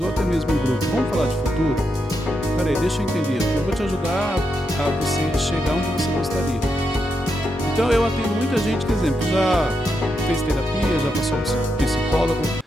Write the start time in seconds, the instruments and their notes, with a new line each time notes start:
Already playing: fingered electric bass G#1, grand piano G#2 B3 D#4 F#4 G#4 B4, steel-string acoustic guitar D#4
0.00 closed hi-hat
0.16 fingered electric bass G#1, grand piano B3 D#4 F#4 A#4, kick, closed hi-hat, tambourine
0.32 closed hi-hat, tambourine
0.48 fingered electric bass G#2, grand piano B3 D#4 F#4 B4, steel-string acoustic guitar C#4, kick, closed hi-hat, tambourine
0.66 closed hi-hat
0.81 fingered electric bass G#1, steel-string acoustic guitar D#4, snare, closed hi-hat, tambourine
0.97 grand piano B3 D#4 F#4 G#4
1.13 fingered electric bass G#1, steel-string acoustic guitar B3, open hi-hat, tambourine
1.30 closed hi-hat, tambourine
1.45 fingered electric bass G#1, grand piano G#2 B3 D#4 F#4 A#4, steel-string acoustic guitar D#4, kick, closed hi-hat, tambourine
1.77 fingered electric bass G#1, grand piano B3 D#4 F#4 G#4, steel-string acoustic guitar G#4, kick, closed hi-hat, tambourine
1.94 closed hi-hat, tambourine
2.10 fingered electric bass G#1, snare, closed hi-hat, tambourine
2.26 grand piano B3 D#4 F#4 G#4
2.43 fingered electric bass G#1, steel-string acoustic guitar D#4, closed hi-hat, tambourine
2.58 closed hi-hat, tambourine
2.74 fingered electric bass G#1, grand piano B3 D#4 F#4 B4, closed hi-hat, tambourine
2.92 closed hi-hat, tambourine
3.08 fingered electric bass G#2, steel-string acoustic guitar C#4, grand piano A#4 D#5, closed hi-hat, tambourine
3.24 closed hi-hat
3.39 fingered electric bass G#1, steel-string acoustic guitar D#4, grand piano G#4 C#5, snare, closed hi-hat, tambourine
3.56 grand piano F#4 B4, closed hi-hat
3.71 fingered electric bass F#1, grand piano A#3 C#4 F#4 G#4, steel-string acoustic guitar A#3, kick, tambourine, crash
3.89 closed hi-hat, tambourine
4.04 steel-string acoustic guitar C#4, violin section F#4 F#5, closed hi-hat, tambourine
4.21 closed hi-hat
4.36 fingered electric bass F#1, grand piano A#3 C#4 F#4 G#4, steel-string acoustic guitar F#4, kick, closed hi-hat, tambourine
4.53 snare, closed hi-hat, tambourine
4.68 fingered electric bass F#1, violin section E4 E5, snare, closed hi-hat, tambourine
4.85 grand piano A#3 C#4 F#4 G#4, closed hi-hat
5.01 fingered electric bass F#1, steel-string acoustic guitar D#4, violin section F#4 F#5, closed hi-hat, tambourine
5.18 closed hi-hat, tambourine
5.32 fingered electric bass F#1, grand piano A#3 C#4 F#4 G#4, violin section D#4 D#5, kick, closed hi-hat, tambourine
5.65 fingered electric bass F#2, grand piano A#3 C#4 F#4 A#4, steel-string acoustic guitar C#4, kick, closed hi-hat, tambourine
5.83 closed hi-hat
5.98 fingered electric bass F#1, steel-string acoustic guitar D#4, snare, closed hi-hat, tambourine
6.14 grand piano A#3 C#4 F#4 G#4
6.30 fingered electric bass F#1, steel-string acoustic guitar A#3, open hi-hat, tambourine
6.47 closed hi-hat, tambourine
6.62 fingered electric bass F#1, grand piano A#3 C#4 F#4 G#4, steel-string acoustic guitar C#4, violin section F#4 F#5, kick, closed hi-hat, tambourine
6.78 closed hi-hat
6.94 fingered electric bass F#1, grand piano A#3 C#4 F#4 G#4, steel-string acoustic guitar F#4, kick, closed hi-hat, tambourine
7.11 closed hi-hat
7.26 fingered electric bass F#1, violin section E4 E5, snare, closed hi-hat, tambourine
7.43 grand piano A#3 C#4 F#4 G#4, closed hi-hat
7.59 fingered electric bass F#1, steel-string acoustic guitar D#4, violin section F#4 F#5, closed hi-hat, tambourine
7.75 closed hi-hat, tambourine
7.91 fingered electric bass F#1, grand piano A#3 C#4 F#4 G#4, violin section C#4 C#5, kick, closed hi-hat, tambourine
8.09 tambourine
8.23 fingered electric bass F#2, grand piano A#3 C#4 F#4 G#4, steel-string acoustic guitar C#4, closed hi-hat, tambourine
8.41 closed hi-hat
8.56 fingered electric bass F#1, steel-string acoustic guitar D#4, snare, closed hi-hat, tambourine
8.72 grand piano A#3 C#4 F#4 G#4
8.88 fingered electric bass G#1, grand piano G#2 B3 D#4 F#4 G#4, steel-string acoustic guitar B3, kick, open hi-hat, tambourine
9.05 closed hi-hat, tambourine
9.20 steel-string acoustic guitar D#4, violin section F#4 F#5, closed hi-hat, tambourine
9.52 fingered electric bass G#1, grand piano B3 D#4 F#4 G#4, steel-string acoustic guitar F#4, kick, closed hi-hat, tambourine
9.70 closed hi-hat
9.83 fingered electric bass G#1, violin section E4 E5, snare, closed hi-hat, tambourine
10.01 grand piano B3 D#4 F#4 G#4
10.17 fingered electric bass G#1, steel-string acoustic guitar D#4, violin section F#4 F#5, closed hi-hat, tambourine
10.34 closed hi-hat
10.49 fingered electric bass G#1, grand piano B3 D#4 F#4 G#4, violin section D#4 D#5, kick, closed hi-hat, tambourine
10.66 tambourine
10.82 fingered electric bass G#2, grand piano B3 D#4 F#4 B4, steel-string acoustic guitar C#4, kick, closed hi-hat, tambourine
10.98 closed hi-hat
11.14 fingered electric bass G#1, steel-string acoustic guitar D#4, snare, closed hi-hat, tambourine
11.31 grand piano B3 D#4 F#4 A#4
11.47 fingered electric bass G#1, grand piano G#2, steel-string acoustic guitar B3, open hi-hat, tambourine
11.64 closed hi-hat
11.79 fingered electric bass G#1, grand piano B3 D#4 F#4 G#4, steel-string acoustic guitar D#4, violin section F#4 F#5, kick, closed hi-hat, tambourine
11.96 closed hi-hat
12.12 fingered electric bass G#1, grand piano B3 D#4 F#4 B4, steel-string acoustic guitar F#4, kick, closed hi-hat, tambourine
12.28 closed hi-hat, tambourine
12.43 fingered electric bass G#1, violin section E4 E5, snare, closed hi-hat, tambourine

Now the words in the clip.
ou até mesmo em grupo. Vamos falar de futuro? Peraí, deixa eu entender. Eu vou te ajudar a você chegar onde você gostaria. Então, eu atendo muita gente, que exemplo, que já fez terapia, já passou por psi- psicólogo.